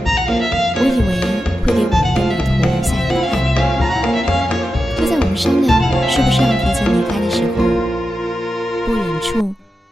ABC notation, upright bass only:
X:1
M:2/4
L:1/8
Q:"Swing 16ths" 1/4=128
K:none
V:1 name="Upright bass" clef=bass
_B,,,2 F,,2 | _B,,,2 F,,2 | F,,,2 C,,2 | F,,,2 C,,2 |
_B,,,2 F,,2 | _B,,,2 F,,2 | F,,,2 C,,2 | _B,,,2 F,,2 |
_B,,,4- | _B,,,4 |]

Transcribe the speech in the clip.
我以为会给我们的旅途留下遗憾。就在我们商量。是不是要提前离开的时候，不远处